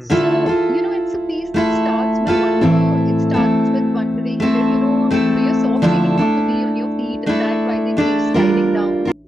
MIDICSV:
0, 0, Header, 1, 2, 480
1, 0, Start_track
1, 0, Key_signature, -1, "minor"
1, 0, Tempo, 716846
1, 68, Time_signature, 4, 2, 24, 8
1, 6105, End_track
2, 0, Start_track
2, 0, Title_t, "Steel-string acoustic guitar"
2, 0, Program_c, 0, 25
2, 64, Note_on_c, 0, 50, 64
2, 69, Note_on_c, 0, 57, 61
2, 75, Note_on_c, 0, 64, 66
2, 76, Note_on_c, 0, 65, 60
2, 79, Note_on_c, 0, 69, 69
2, 300, Note_off_c, 0, 69, 0
2, 306, Note_off_c, 0, 50, 0
2, 308, Note_on_c, 0, 69, 41
2, 309, Note_off_c, 0, 57, 0
2, 312, Note_off_c, 0, 64, 0
2, 312, Note_off_c, 0, 65, 0
2, 319, Note_on_c, 0, 64, 37
2, 328, Note_on_c, 0, 65, 34
2, 1032, Note_on_c, 0, 57, 47
2, 1035, Note_off_c, 0, 65, 0
2, 1044, Note_off_c, 0, 64, 0
2, 1044, Note_on_c, 0, 65, 55
2, 1047, Note_on_c, 0, 64, 54
2, 1054, Note_off_c, 0, 69, 0
2, 1057, Note_on_c, 0, 69, 59
2, 1516, Note_off_c, 0, 57, 0
2, 1516, Note_off_c, 0, 65, 0
2, 1519, Note_on_c, 0, 57, 57
2, 1526, Note_on_c, 0, 65, 54
2, 1531, Note_off_c, 0, 64, 0
2, 1533, Note_on_c, 0, 64, 57
2, 1537, Note_off_c, 0, 69, 0
2, 1540, Note_on_c, 0, 69, 60
2, 1741, Note_off_c, 0, 69, 0
2, 1746, Note_off_c, 0, 64, 0
2, 1750, Note_on_c, 0, 69, 50
2, 1754, Note_off_c, 0, 57, 0
2, 1754, Note_on_c, 0, 64, 45
2, 1757, Note_off_c, 0, 65, 0
2, 1760, Note_on_c, 0, 52, 37
2, 1760, Note_on_c, 0, 60, 46
2, 1761, Note_on_c, 0, 57, 42
2, 1766, Note_on_c, 0, 45, 43
2, 2232, Note_off_c, 0, 69, 0
2, 2234, Note_off_c, 0, 60, 0
2, 2235, Note_on_c, 0, 69, 42
2, 2237, Note_off_c, 0, 45, 0
2, 2239, Note_off_c, 0, 64, 0
2, 2242, Note_on_c, 0, 64, 39
2, 2249, Note_on_c, 0, 60, 41
2, 2253, Note_off_c, 0, 57, 0
2, 2255, Note_on_c, 0, 57, 32
2, 2943, Note_off_c, 0, 57, 0
2, 2946, Note_on_c, 0, 57, 51
2, 2952, Note_off_c, 0, 60, 0
2, 2960, Note_on_c, 0, 60, 59
2, 2961, Note_off_c, 0, 64, 0
2, 2964, Note_on_c, 0, 64, 54
2, 2965, Note_off_c, 0, 69, 0
2, 2967, Note_on_c, 0, 69, 57
2, 3416, Note_off_c, 0, 57, 0
2, 3416, Note_off_c, 0, 60, 0
2, 3419, Note_on_c, 0, 57, 51
2, 3424, Note_on_c, 0, 60, 56
2, 3425, Note_off_c, 0, 64, 0
2, 3428, Note_on_c, 0, 64, 54
2, 3436, Note_off_c, 0, 69, 0
2, 3439, Note_on_c, 0, 69, 60
2, 3896, Note_on_c, 0, 50, 68
2, 3898, Note_off_c, 0, 52, 0
2, 3900, Note_on_c, 0, 53, 63
2, 3902, Note_off_c, 0, 57, 0
2, 3904, Note_off_c, 0, 60, 0
2, 3905, Note_on_c, 0, 57, 65
2, 3906, Note_off_c, 0, 64, 0
2, 3907, Note_on_c, 0, 62, 68
2, 3908, Note_on_c, 0, 64, 76
2, 3909, Note_off_c, 0, 69, 0
2, 3912, Note_on_c, 0, 69, 77
2, 4127, Note_off_c, 0, 69, 0
2, 4135, Note_on_c, 0, 69, 42
2, 4136, Note_off_c, 0, 64, 0
2, 4139, Note_off_c, 0, 62, 0
2, 4142, Note_off_c, 0, 50, 0
2, 4144, Note_off_c, 0, 53, 0
2, 4144, Note_on_c, 0, 64, 38
2, 4146, Note_off_c, 0, 57, 0
2, 4147, Note_on_c, 0, 62, 36
2, 4156, Note_on_c, 0, 57, 35
2, 4856, Note_off_c, 0, 57, 0
2, 4861, Note_off_c, 0, 69, 0
2, 4864, Note_on_c, 0, 57, 50
2, 4865, Note_off_c, 0, 62, 0
2, 4866, Note_off_c, 0, 64, 0
2, 4868, Note_on_c, 0, 62, 59
2, 4882, Note_on_c, 0, 64, 50
2, 4884, Note_on_c, 0, 69, 58
2, 5327, Note_off_c, 0, 57, 0
2, 5335, Note_on_c, 0, 57, 52
2, 5340, Note_off_c, 0, 62, 0
2, 5340, Note_off_c, 0, 64, 0
2, 5342, Note_on_c, 0, 62, 60
2, 5348, Note_on_c, 0, 64, 60
2, 5350, Note_off_c, 0, 69, 0
2, 5358, Note_on_c, 0, 69, 61
2, 5581, Note_off_c, 0, 57, 0
2, 5584, Note_off_c, 0, 69, 0
2, 5585, Note_off_c, 0, 62, 0
2, 5587, Note_off_c, 0, 64, 0
2, 5587, Note_on_c, 0, 70, 51
2, 5594, Note_on_c, 0, 65, 46
2, 5598, Note_on_c, 0, 62, 45
2, 5602, Note_on_c, 0, 55, 41
2, 6054, Note_off_c, 0, 70, 0
2, 6062, Note_on_c, 0, 70, 41
2, 6072, Note_off_c, 0, 65, 0
2, 6074, Note_off_c, 0, 55, 0
2, 6075, Note_on_c, 0, 65, 38
2, 6086, Note_off_c, 0, 62, 0
2, 6105, Note_off_c, 0, 65, 0
2, 6105, Note_off_c, 0, 70, 0
2, 6105, End_track
0, 0, End_of_file